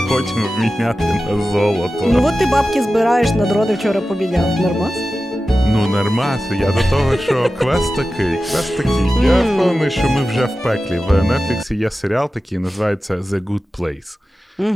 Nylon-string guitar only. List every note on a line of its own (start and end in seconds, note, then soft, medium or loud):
0.00 0.25 B2 medium
0.00 0.23 F#3 medium
0.00 0.25 B3 medium
0.00 0.25 D4 medium
0.00 0.25 F#4 medium
0.25 0.45 F#3 soft
0.25 0.46 B3 medium
0.25 0.45 D4 medium
0.25 0.44 F#4 medium
0.45 0.61 B3 soft
0.45 0.62 D4 soft
0.45 0.62 F#4 medium
0.61 0.98 F#3 medium
0.61 0.99 B3 medium
0.61 0.99 D4 medium
0.61 0.99 F#4 medium
0.99 1.36 E3 medium
0.99 1.36 B3 medium
0.99 1.37 E4 medium
0.99 1.36 G#4 medium
1.36 1.57 E3 medium
1.36 1.56 B3 medium
1.36 1.55 E4 soft
1.36 1.54 G#4 medium
1.55 1.72 B3 soft
1.55 1.72 E4 medium
1.55 1.72 G#4 medium
1.72 1.93 E3 medium
1.72 1.93 B3 medium
1.72 1.93 E4 medium
1.72 1.92 G#4 medium
1.93 2.09 B3 soft
1.93 2.09 E4 soft
1.93 2.09 G#4 medium
2.10 2.47 E3 medium
2.10 2.46 B3 medium
2.10 2.48 E4 medium
2.10 2.48 G#4 medium
2.47 2.68 E3 soft
2.47 2.68 B3 soft
2.47 2.67 E4 soft
2.47 2.66 G#4 medium
2.68 2.84 B3 soft
2.68 2.85 E4 soft
2.68 2.85 G#4 medium
2.86 3.06 E3 medium
2.86 3.06 B3 medium
2.86 3.06 E4 medium
2.86 3.05 G#4 medium
3.06 3.24 B3 soft
3.06 3.24 E4 soft
3.06 3.24 G#4 medium
3.24 3.62 A2 medium
3.24 3.62 E3 medium
3.24 3.62 A3 medium
3.24 3.62 C#4 medium
3.24 3.62 E4 medium
3.24 3.64 A4 medium
3.62 3.82 A3 soft
3.62 3.83 C#4 soft
3.62 3.83 E4 soft
3.62 3.82 A4 medium
3.83 3.98 A3 soft
3.83 3.99 C#4 soft
3.83 4.00 E4 soft
3.83 4.00 A4 soft
3.99 4.36 A3 medium
3.99 4.35 C#4 medium
3.99 4.36 E4 medium
3.99 4.37 A4 medium
4.36 4.74 A2 medium
4.36 4.74 E3 medium
4.36 4.73 A3 medium
4.36 4.73 C#4 loud
4.36 4.74 E4 medium
4.36 4.75 A4 medium
4.74 4.94 A3 medium
4.74 4.95 C#4 medium
4.74 4.95 E4 medium
4.74 4.94 A4 medium
4.95 5.10 A3 soft
4.95 5.10 C#4 medium
4.95 5.11 E4 soft
4.95 5.11 A4 medium
5.11 5.31 A3 medium
5.11 5.32 C#4 medium
5.11 5.31 E4 medium
5.11 5.30 A4 medium
5.31 5.48 A3 medium
5.31 5.48 C#4 medium
5.31 5.49 E4 medium
5.31 5.48 A4 medium
5.49 5.86 B2 medium
5.49 5.83 F#3 medium
5.49 5.83 A3 medium
5.49 5.83 D#4 medium
5.49 5.84 A4 medium
5.84 6.05 F#3 medium
5.84 6.05 A3 medium
5.84 6.05 D#4 medium
5.84 6.05 A4 medium
6.06 6.23 A3 soft
6.06 6.23 D#4 soft
6.06 6.23 A4 medium
6.23 6.58 F#3 medium
6.23 6.59 A3 medium
6.23 6.59 D#4 medium
6.23 6.59 A4 medium
6.59 6.97 B2 medium
6.59 6.96 F#3 medium
6.59 6.97 A3 medium
6.59 6.97 D#4 medium
6.59 6.98 A4 medium
6.98 7.18 F#3 soft
6.98 7.18 A3 medium
6.98 7.18 D#4 soft
6.98 7.17 A4 medium
7.18 7.36 A3 soft
7.18 7.36 D#4 soft
7.18 7.35 A4 soft
7.37 7.73 F#3 medium
7.37 7.73 A3 medium
7.37 7.73 D#4 medium
7.37 7.74 A4 medium
7.73 8.10 E3 medium
7.73 8.11 B3 medium
7.73 8.11 E4 medium
7.73 8.11 G#4 medium
8.10 8.31 E3 soft
8.10 8.32 B3 medium
8.10 8.31 E4 medium
8.10 8.30 G#4 medium
8.31 8.47 B3 soft
8.31 8.47 E4 medium
8.31 8.48 G#4 soft
8.48 8.68 E3 medium
8.48 8.69 B3 medium
8.48 8.67 E4 medium
8.48 8.67 G#4 medium
8.68 8.84 B3 soft
8.68 8.85 E4 soft
8.68 8.85 G#4 soft
8.85 9.22 E3 medium
8.85 9.22 B3 medium
8.85 9.23 E4 medium
8.85 9.22 G#4 medium
9.22 9.59 E3 soft
9.22 9.60 B3 medium
9.22 9.60 E4 medium
9.22 9.60 G#4 medium
9.59 9.80 E3 medium
9.59 9.80 B3 medium
9.59 9.79 E4 medium
9.59 9.78 G#4 medium
9.79 9.96 B3 soft
9.79 9.95 E4 medium
9.79 9.97 G#4 soft
9.96 10.32 A3 medium
9.96 10.34 C#4 medium
9.96 10.34 E4 medium
9.96 10.34 B4 medium
10.34 10.70 A3 medium
10.34 10.72 C#4 medium
10.34 10.72 E4 medium
10.34 10.72 B4 medium
10.71 11.08 A3 medium
10.71 11.10 C#4 medium
10.71 11.10 E4 medium
10.71 11.09 B4 medium
11.10 11.46 A3 medium
11.10 11.47 C#4 medium
11.10 11.47 E4 medium
11.10 11.47 B4 loud
11.47 11.63 A3 soft
11.47 11.63 C#4 medium
11.47 11.63 E4 medium
11.47 11.63 B4 soft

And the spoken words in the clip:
потім обміняти на золото. Ну, от ти бабки збираєш на дрони вчора поміняв. Нормас? Ну, нормас. Я до того, що квест такий, квест такий. Я впевнений, що ми вже в пеклі. В Netflix є серіал такий, називається The Good Place.